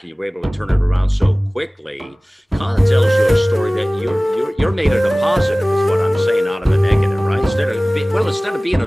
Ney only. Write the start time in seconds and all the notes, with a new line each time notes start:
2.78 A#4
3.03 C5
3.29 A#4
3.56 F#4
3.82 G4
4.00 A#4
4.08 A4
4.85 C5
5.11 D5
5.36 C5
5.62 G4
5.88 A4
6.14 A#4
6.64 G4
7.45 C5
7.61 C5
7.70 A#4 C5
8.11 A4
8.23 G4